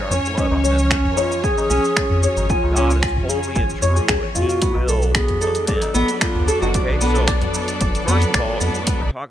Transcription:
Already playing: string section F3 C#4 C#5 G#5
0.10 sub bass F2, nylon-string guitar C#4, tabla tin, tabla ge, shaker
0.25 shaker
0.37 nylon-string guitar C#4, ney C#4, kick, shaker
0.51 sub bass C#2, tabla na
0.64 nylon-string guitar C#5, shaker
0.79 shaker
0.90 nylon-string guitar C#4, finger snap, kick, shaker
1.04 tabla ge
1.17 ney F4, nylon-string guitar C#5, tabla na, shaker
1.30 tabla na, tabla tin, shaker
1.43 ney G#4, nylon-string guitar G#5, kick, shaker
1.58 tabla na, shaker
1.69 sub bass B1, nylon-string guitar C#4, tabla tin, shaker
1.85 shaker
1.96 nylon-string guitar C#4, finger snap, kick, shaker
2.10 sub bass F2, tabla ge
2.23 ney G#4, nylon-string guitar C#5, shaker
2.28 ney F#4
2.37 sub bass G#1, tabla na, shaker
2.49 ney F4, nylon-string guitar G#5, kick, shaker
2.63 sub bass C#2, tabla na
2.76 nylon-string guitar C#4, shaker
2.90 shaker
3.02 nylon-string guitar G#5, finger snap, kick, shaker
3.17 tabla ge
3.29 nylon-string guitar G#4, tabla na, shaker
3.43 tabla tin, shaker
3.55 sub bass G#1, nylon-string guitar G#5, kick, shaker
3.70 shaker
3.82 sub bass F2, nylon-string guitar C#5, tabla tin, shaker
3.96 nylon-string guitar G#4, shaker
4.08 sub bass C#2, nylon-string guitar G#4, finger snap, kick, shaker
4.35 sub bass F2, nylon-string guitar F4, ney F#4, tabla tin, tabla ge, shaker
4.49 nylon-string guitar F4, shaker
4.62 string section F#3, nylon-string guitar B3, kick, closed hi-hat, shaker
4.75 sub bass B1, tabla na
4.88 nylon-string guitar A4, shaker
4.92 string section D4
4.97 string section B3
5.02 shaker
5.14 nylon-string guitar B3, ney G#4, finger snap, kick, closed hi-hat, shaker
5.28 closed hi-hat, tabla ge
5.41 nylon-string guitar A4, tabla na, shaker
5.55 string section A4, closed hi-hat, tabla na, tabla tin, shaker
5.67 ney G#4, nylon-string guitar D5, kick, closed hi-hat, shaker
5.78 ney A4, string section D5, closed hi-hat
5.82 tabla na, shaker
5.94 sub bass A1, nylon-string guitar B3, tabla tin, shaker
6.08 closed hi-hat, shaker
6.21 nylon-string guitar B3, ney F4, finger snap, kick, closed hi-hat, shaker
6.35 sub bass D2, tabla ge
6.48 ney G#4, nylon-string guitar A4, shaker
6.52 ney F#4
6.62 sub bass F#1, nylon-string guitar F#4, tabla na, shaker
6.74 nylon-string guitar D5, kick, closed hi-hat, shaker
6.88 sub bass B1, tabla na
7.01 nylon-string guitar B3, shaker
7.15 shaker
7.27 nylon-string guitar D5, finger snap, kick, closed hi-hat, shaker
7.41 closed hi-hat, tabla ge
7.54 tabla na, shaker
7.68 closed hi-hat, tabla tin, shaker
7.81 sub bass F#1, nylon-string guitar D5, kick, closed hi-hat, shaker
7.95 closed hi-hat, shaker
8.07 sub bass F2, nylon-string guitar B3, tabla tin, shaker
8.22 closed hi-hat, shaker
8.34 sub bass B1, nylon-string guitar D5, finger snap, kick, closed hi-hat, shaker
8.60 sub bass F2, nylon-string guitar B3, tabla tin, tabla ge, shaker
8.75 shaker
8.87 nylon-string guitar B3, kick, closed hi-hat, shaker
9.01 sub bass B1, tabla na

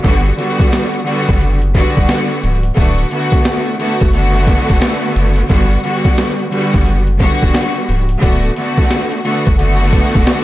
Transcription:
0.03 sub bass G1, string section D3 G3 B3 F#4, kick, closed hi-hat
0.26 closed hi-hat
0.37 string section D3 G3 B3 F#4, closed hi-hat
0.59 kick, closed hi-hat
0.72 snare, closed hi-hat
0.94 closed hi-hat
1.04 string section D3 G3 B3 F#4, closed hi-hat
1.28 sub bass F#1, kick, closed hi-hat
1.41 closed hi-hat
1.62 closed hi-hat
1.75 string section D3 G3 B3 F#4, kick, closed hi-hat
1.96 sub bass E1, kick, closed hi-hat
2.08 snare, closed hi-hat
2.30 closed hi-hat
2.43 sub bass C#1, closed hi-hat
2.63 closed hi-hat
2.75 sub bass D1, string section D3 A3 B3 F#4, kick, closed hi-hat
2.98 closed hi-hat
3.11 string section D3 A3 B3 F#4, closed hi-hat
3.32 kick, closed hi-hat
3.45 snare, closed hi-hat
3.66 closed hi-hat
3.78 string section D3 A3 B3 F#4, closed hi-hat
4.00 sub bass F#1, kick, closed hi-hat
4.12 string section D3 A3 B3 F#4, closed hi-hat
4.34 closed hi-hat
4.47 kick, closed hi-hat
4.68 sub bass E1, kick, closed hi-hat
4.81 snare, closed hi-hat
5.03 closed hi-hat
5.16 sub bass F#1, closed hi-hat
5.36 closed hi-hat
5.48 sub bass G1, string section D3 G3 B3 F#4, kick, closed hi-hat
5.71 closed hi-hat
5.83 string section D3 G3 B3 F#4, closed hi-hat
6.04 kick, closed hi-hat
6.18 snare, closed hi-hat
6.39 closed hi-hat
6.50 string section D3 G3 B3 F#4, closed hi-hat
6.73 sub bass F#1, kick, closed hi-hat
6.86 closed hi-hat
7.07 closed hi-hat
7.20 string section D3 G3 B3 F#4, kick, closed hi-hat
7.41 sub bass E1, kick, closed hi-hat
7.54 snare, closed hi-hat
7.75 closed hi-hat
7.89 sub bass C#1, closed hi-hat
8.09 closed hi-hat
8.20 sub bass D1, string section D3 A3 B3 F#4, kick, closed hi-hat
8.44 closed hi-hat
8.56 string section D3 A3 B3 F#4, closed hi-hat
8.77 kick, closed hi-hat
8.90 snare, closed hi-hat
9.12 closed hi-hat
9.23 string section D3 A3 B3 F#4, closed hi-hat
9.46 sub bass F#1, kick, closed hi-hat
9.57 string section D3 A3 B3 F#4, closed hi-hat
9.80 closed hi-hat
9.93 kick, closed hi-hat
10.14 sub bass E1, kick, closed hi-hat
10.27 snare, closed hi-hat

